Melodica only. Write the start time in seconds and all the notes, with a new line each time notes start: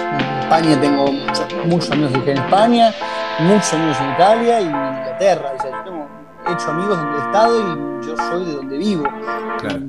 Already playing: F4 A4 C5
0.85 F4 A4 C5
1.28 F4 A4 C5
2.36 F4 A4 C5
2.58 F4 A4 C5
3.01 E4 A4 C5
4.30 E4 A4 C5
4.73 E4 A4 C5
5.72 E4 A4 C5
6.46 F4 A#4 D5
8.19 F4 A#4 D5
9.27 F4 A#4 D5
9.48 F4 A#4 D5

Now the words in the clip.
En España tengo muchos amigos que en España muchos amigos en Italia y en Inglaterra. O sea, yo tengo hecho amigos donde he estado y yo soy de donde vivo. Claro.